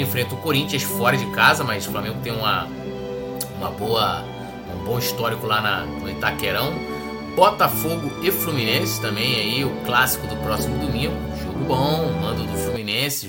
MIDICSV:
0, 0, Header, 1, 7, 480
1, 0, Start_track
1, 0, Key_signature, 2, "major"
1, 0, Tempo, 970874
1, 1891, Time_signature, 4, 2, 24, 8
1, 6310, End_track
2, 0, Start_track
2, 0, Title_t, "Violin section"
2, 0, Program_c, 0, 48
2, 0, Note_on_c, 0, 83, 68
2, 908, Note_off_c, 0, 83, 0
2, 928, Note_on_c, 0, 76, 60
2, 1886, Note_on_c, 0, 79, 60
2, 1891, Note_off_c, 0, 76, 0
2, 2368, Note_off_c, 0, 79, 0
2, 2368, Note_on_c, 0, 83, 51
2, 2841, Note_off_c, 0, 83, 0
2, 2853, Note_on_c, 0, 85, 65
2, 3813, Note_off_c, 0, 85, 0
2, 3815, Note_on_c, 0, 86, 75
2, 4744, Note_off_c, 0, 86, 0
2, 4765, Note_on_c, 0, 78, 71
2, 5716, Note_on_c, 0, 79, 76
2, 5717, Note_off_c, 0, 78, 0
2, 6310, Note_off_c, 0, 79, 0
2, 6310, End_track
3, 0, Start_track
3, 0, Title_t, "Violin section"
3, 0, Program_c, 1, 48
3, 0, Note_on_c, 1, 67, 37
3, 0, Note_on_c, 1, 71, 37
3, 907, Note_off_c, 1, 67, 0
3, 927, Note_on_c, 1, 67, 35
3, 2829, Note_off_c, 1, 71, 0
3, 2831, Note_off_c, 1, 67, 0
3, 2853, Note_on_c, 1, 69, 41
3, 2854, Note_on_c, 1, 66, 38
3, 3793, Note_off_c, 1, 66, 0
3, 3812, Note_off_c, 1, 69, 0
3, 3818, Note_on_c, 1, 69, 47
3, 4765, Note_on_c, 1, 73, 52
3, 5697, Note_off_c, 1, 73, 0
3, 5699, Note_off_c, 1, 69, 0
3, 5719, Note_on_c, 1, 71, 56
3, 5723, Note_on_c, 1, 64, 55
3, 6310, Note_off_c, 1, 64, 0
3, 6310, Note_off_c, 1, 71, 0
3, 6310, End_track
4, 0, Start_track
4, 0, Title_t, "Grand piano"
4, 0, Program_c, 2, 0
4, 0, Note_on_c, 2, 43, 39
4, 40, Control_c, 2, 64, 127
4, 431, Note_off_c, 2, 43, 0
4, 444, Note_on_c, 2, 55, 31
4, 444, Note_on_c, 2, 67, 28
4, 445, Note_on_c, 2, 74, 30
4, 908, Note_off_c, 2, 55, 0
4, 908, Note_off_c, 2, 67, 0
4, 909, Note_off_c, 2, 74, 0
4, 928, Note_on_c, 2, 36, 37
4, 936, Control_c, 2, 64, 0
4, 1009, Control_c, 2, 64, 127
4, 1395, Note_off_c, 2, 36, 0
4, 1410, Note_on_c, 2, 55, 25
4, 1410, Note_on_c, 2, 67, 29
4, 1413, Note_on_c, 2, 71, 29
4, 1871, Note_off_c, 2, 55, 0
4, 1871, Note_off_c, 2, 67, 0
4, 1873, Note_off_c, 2, 71, 0
4, 1888, Note_on_c, 2, 35, 41
4, 1901, Control_c, 2, 64, 0
4, 1970, Control_c, 2, 64, 127
4, 2355, Note_off_c, 2, 35, 0
4, 2368, Note_on_c, 2, 55, 29
4, 2370, Note_on_c, 2, 67, 29
4, 2371, Note_on_c, 2, 71, 31
4, 2830, Note_off_c, 2, 55, 0
4, 2831, Note_off_c, 2, 67, 0
4, 2832, Note_off_c, 2, 71, 0
4, 2853, Note_on_c, 2, 38, 41
4, 2861, Control_c, 2, 64, 0
4, 2933, Control_c, 2, 64, 127
4, 3321, Note_off_c, 2, 38, 0
4, 3338, Note_on_c, 2, 57, 34
4, 3341, Note_on_c, 2, 66, 31
4, 3343, Note_on_c, 2, 69, 35
4, 3794, Note_off_c, 2, 57, 0
4, 3795, Note_off_c, 2, 66, 0
4, 3796, Note_off_c, 2, 69, 0
4, 3815, Note_on_c, 2, 33, 50
4, 3821, Control_c, 2, 64, 0
4, 3889, Control_c, 2, 64, 127
4, 4275, Note_off_c, 2, 33, 0
4, 4285, Note_on_c, 2, 55, 36
4, 4289, Note_on_c, 2, 64, 33
4, 4290, Note_on_c, 2, 69, 38
4, 4741, Note_off_c, 2, 55, 0
4, 4742, Note_off_c, 2, 64, 0
4, 4743, Note_off_c, 2, 69, 0
4, 4759, Note_on_c, 2, 38, 45
4, 4769, Control_c, 2, 64, 0
4, 4848, Control_c, 2, 64, 127
4, 5218, Note_off_c, 2, 38, 0
4, 5232, Note_on_c, 2, 54, 33
4, 5233, Note_on_c, 2, 61, 38
4, 5235, Note_on_c, 2, 69, 37
4, 5695, Note_off_c, 2, 54, 0
4, 5695, Note_off_c, 2, 61, 0
4, 5696, Note_off_c, 2, 69, 0
4, 5712, Note_on_c, 2, 40, 53
4, 5723, Control_c, 2, 64, 0
4, 5790, Control_c, 2, 64, 127
4, 6182, Note_off_c, 2, 40, 0
4, 6193, Note_on_c, 2, 62, 36
4, 6194, Note_on_c, 2, 59, 40
4, 6199, Note_on_c, 2, 67, 46
4, 6310, Note_off_c, 2, 59, 0
4, 6310, Note_off_c, 2, 62, 0
4, 6310, Note_off_c, 2, 67, 0
4, 6310, End_track
5, 0, Start_track
5, 0, Title_t, "Harp"
5, 0, Program_c, 3, 46
5, 0, Note_on_c, 3, 43, 37
5, 0, Note_on_c, 3, 55, 30
5, 0, Note_on_c, 3, 67, 33
5, 0, Note_on_c, 3, 74, 33
5, 76, Note_on_c, 3, 50, 27
5, 192, Note_off_c, 3, 55, 0
5, 198, Note_on_c, 3, 55, 30
5, 316, Note_off_c, 3, 67, 0
5, 322, Note_on_c, 3, 67, 32
5, 436, Note_off_c, 3, 74, 0
5, 442, Note_on_c, 3, 74, 30
5, 556, Note_off_c, 3, 67, 0
5, 562, Note_on_c, 3, 67, 33
5, 674, Note_off_c, 3, 55, 0
5, 680, Note_on_c, 3, 55, 33
5, 796, Note_off_c, 3, 50, 0
5, 802, Note_on_c, 3, 50, 30
5, 925, Note_on_c, 3, 48, 42
5, 943, Note_off_c, 3, 43, 0
5, 945, Note_off_c, 3, 50, 0
5, 946, Note_off_c, 3, 74, 0
5, 1047, Note_on_c, 3, 60, 25
5, 1161, Note_off_c, 3, 55, 0
5, 1167, Note_on_c, 3, 55, 29
5, 1281, Note_off_c, 3, 67, 0
5, 1287, Note_on_c, 3, 67, 26
5, 1410, Note_on_c, 3, 71, 37
5, 1520, Note_off_c, 3, 67, 0
5, 1526, Note_on_c, 3, 67, 33
5, 1641, Note_off_c, 3, 55, 0
5, 1647, Note_on_c, 3, 55, 32
5, 1761, Note_off_c, 3, 60, 0
5, 1767, Note_on_c, 3, 60, 26
5, 1887, Note_on_c, 3, 47, 37
5, 1909, Note_off_c, 3, 48, 0
5, 1909, Note_off_c, 3, 60, 0
5, 2011, Note_on_c, 3, 59, 29
5, 2123, Note_off_c, 3, 55, 0
5, 2129, Note_on_c, 3, 55, 28
5, 2244, Note_off_c, 3, 67, 0
5, 2250, Note_on_c, 3, 67, 32
5, 2361, Note_off_c, 3, 71, 0
5, 2367, Note_on_c, 3, 71, 37
5, 2479, Note_off_c, 3, 67, 0
5, 2485, Note_on_c, 3, 67, 32
5, 2601, Note_off_c, 3, 55, 0
5, 2607, Note_on_c, 3, 55, 32
5, 2720, Note_off_c, 3, 59, 0
5, 2726, Note_on_c, 3, 59, 30
5, 2846, Note_on_c, 3, 50, 40
5, 2869, Note_off_c, 3, 47, 0
5, 2869, Note_off_c, 3, 59, 0
5, 2869, Note_off_c, 3, 67, 0
5, 2869, Note_off_c, 3, 71, 0
5, 2870, Note_off_c, 3, 55, 0
5, 2971, Note_on_c, 3, 62, 29
5, 3093, Note_on_c, 3, 57, 28
5, 3216, Note_on_c, 3, 66, 31
5, 3337, Note_on_c, 3, 69, 36
5, 3450, Note_off_c, 3, 66, 0
5, 3456, Note_on_c, 3, 66, 38
5, 3569, Note_off_c, 3, 57, 0
5, 3575, Note_on_c, 3, 57, 34
5, 3691, Note_off_c, 3, 62, 0
5, 3697, Note_on_c, 3, 62, 33
5, 3817, Note_on_c, 3, 45, 45
5, 3828, Note_off_c, 3, 50, 0
5, 3832, Note_off_c, 3, 66, 0
5, 3937, Note_on_c, 3, 52, 32
5, 4054, Note_on_c, 3, 55, 30
5, 4172, Note_on_c, 3, 64, 36
5, 4287, Note_off_c, 3, 69, 0
5, 4293, Note_on_c, 3, 69, 40
5, 4403, Note_off_c, 3, 64, 0
5, 4521, Note_off_c, 3, 55, 0
5, 4527, Note_on_c, 3, 55, 39
5, 4633, Note_off_c, 3, 52, 0
5, 4639, Note_on_c, 3, 52, 36
5, 4757, Note_on_c, 3, 50, 49
5, 4778, Note_off_c, 3, 52, 0
5, 4781, Note_off_c, 3, 55, 0
5, 4783, Note_off_c, 3, 45, 0
5, 4877, Note_on_c, 3, 54, 35
5, 4994, Note_on_c, 3, 61, 37
5, 5106, Note_off_c, 3, 69, 0
5, 5112, Note_on_c, 3, 69, 40
5, 5234, Note_on_c, 3, 66, 41
5, 5347, Note_off_c, 3, 69, 0
5, 5353, Note_on_c, 3, 69, 43
5, 5467, Note_off_c, 3, 61, 0
5, 5473, Note_on_c, 3, 61, 36
5, 5504, Note_off_c, 3, 57, 0
5, 5584, Note_off_c, 3, 54, 0
5, 5590, Note_on_c, 3, 54, 37
5, 5625, Note_off_c, 3, 62, 0
5, 5711, Note_on_c, 3, 52, 53
5, 5732, Note_off_c, 3, 50, 0
5, 5732, Note_off_c, 3, 54, 0
5, 5734, Note_off_c, 3, 61, 0
5, 5734, Note_off_c, 3, 69, 0
5, 5735, Note_off_c, 3, 66, 0
5, 5832, Note_on_c, 3, 59, 34
5, 5951, Note_on_c, 3, 62, 37
5, 6068, Note_on_c, 3, 67, 40
5, 6193, Note_on_c, 3, 71, 44
5, 6310, Note_off_c, 3, 52, 0
5, 6310, Note_off_c, 3, 59, 0
5, 6310, Note_off_c, 3, 62, 0
5, 6310, Note_off_c, 3, 67, 0
5, 6310, Note_off_c, 3, 71, 0
5, 6310, End_track
6, 0, Start_track
6, 0, Title_t, "Viola section"
6, 0, Program_c, 4, 48
6, 0, Note_on_c, 4, 55, 42
6, 0, Note_on_c, 4, 62, 41
6, 906, Note_off_c, 4, 62, 0
6, 928, Note_on_c, 4, 60, 39
6, 1871, Note_off_c, 4, 60, 0
6, 1893, Note_on_c, 4, 62, 45
6, 2830, Note_off_c, 4, 55, 0
6, 2854, Note_on_c, 4, 57, 41
6, 3793, Note_off_c, 4, 57, 0
6, 3793, Note_off_c, 4, 62, 0
6, 3817, Note_on_c, 4, 55, 44
6, 3817, Note_on_c, 4, 64, 52
6, 4745, Note_off_c, 4, 55, 0
6, 4745, Note_off_c, 4, 64, 0
6, 4765, Note_on_c, 4, 57, 52
6, 4766, Note_on_c, 4, 62, 52
6, 5697, Note_off_c, 4, 57, 0
6, 5712, Note_on_c, 4, 55, 54
6, 6310, Note_off_c, 4, 55, 0
6, 6310, Note_off_c, 4, 62, 0
6, 6310, End_track
7, 0, Start_track
7, 0, Title_t, "Cello section"
7, 0, Program_c, 5, 48
7, 0, Note_on_c, 5, 43, 40
7, 925, Note_on_c, 5, 48, 39
7, 927, Note_off_c, 5, 43, 0
7, 1870, Note_off_c, 5, 48, 0
7, 1886, Note_on_c, 5, 47, 40
7, 2830, Note_off_c, 5, 47, 0
7, 2849, Note_on_c, 5, 50, 40
7, 3810, Note_on_c, 5, 45, 50
7, 3811, Note_off_c, 5, 50, 0
7, 4742, Note_off_c, 5, 45, 0
7, 4759, Note_on_c, 5, 38, 46
7, 5714, Note_off_c, 5, 38, 0
7, 5714, Note_on_c, 5, 40, 60
7, 6310, Note_off_c, 5, 40, 0
7, 6310, End_track
0, 0, End_of_file